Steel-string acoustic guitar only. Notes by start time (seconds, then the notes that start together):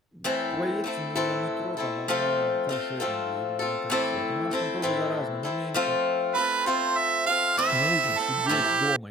0.24 A2 E3 A3 C4 E4 A4
0.84 A3 C4 E4 A4
1.15 A2 E3 A3 C4 E4 A4
1.77 A3 C4 E4 A4
2.08 F3 A3 C4 F4 A4
2.69 A3 C4 F4 A4
3.00 F3 A3 C4 F4 A4
3.59 C4 F4 A4
3.90 A2 E3 A3 C4 E4 A4
4.51 A3 C4 E4 A4
4.82 A2 E3 A3 C4 E4 A4
5.43 A3 C4 E4 A4
5.74 F3 A3 C4 F4 A4
6.35 A3 C4 F4 A4
6.66 F3 A3 C4 F4 A4
7.26 C4 F4 A4
7.57 A2 E3 A3 C4 E4 A4
7.72 A3 C4 E4 A4
8.02 A3 C4 E4 A4
8.19 A3 C4 E4 A4
8.49 A2 E3 A3 C4 E4 A4
8.64 A3 C4 E4 A4